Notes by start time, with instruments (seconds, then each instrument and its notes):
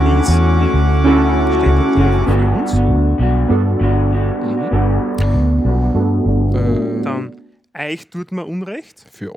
Already playing: fingered electric bass D2, clean electric guitar D3 A3 C#4 F#4, synth keys C#4 E4 F#4 A4, accordion C#4 F#5 D6
0.27 fingered electric bass E2, clean electric guitar A3 C#4 F#4
0.57 clean electric guitar A3 C#4 F#4
0.74 fingered electric bass D2
1.04 clean electric guitar D3 A3 C#4 F#4, synth keys C#4 E4 F#4 A4
1.49 clean electric guitar A3 C#4 F#4
1.66 fingered electric bass C#2
1.97 fingered electric bass F#1, clean electric guitar D3 A3 C#4 F#4
2.26 fingered electric bass G1, clean electric guitar G3 B3 D4 F#4, synth keys B3 D4 F#4 A4
2.72 fingered electric bass G1, clean electric guitar B3 D4 F#4
2.89 fingered electric bass D2
3.18 fingered electric bass B1, clean electric guitar G3 B3 D4 F#4
3.48 fingered electric bass G2, synth keys B3 D4 F#4 A4
3.79 fingered electric bass G1, clean electric guitar G3 B3 D4 F#4
4.11 clean electric guitar G3 B3 D4 F#4
4.57 clean electric guitar B3 D4 F#4
4.71 fingered electric bass G1, clean electric guitar G3 B3 D4 F#4, synth keys B3 D4 F#4 A4
5.18 fingered electric bass G1, clean electric guitar B3 D4 F#4
5.34 fingered electric bass D2
5.64 fingered electric bass B1, clean electric guitar G3 B3 D4 F#4
5.93 fingered electric bass G2, synth keys A3 D4 F#4 A4
6.00 synth keys B3
6.24 fingered electric bass G1, clean electric guitar G3 B3 D4
6.28 clean electric guitar F#4
6.55 clean electric guitar G3 B3 D4 F#4
6.71 synth keys G4 E5
6.87 synth keys A4 F#5
7.01 clean electric guitar B3 D4 F#4, synth keys F#4 D5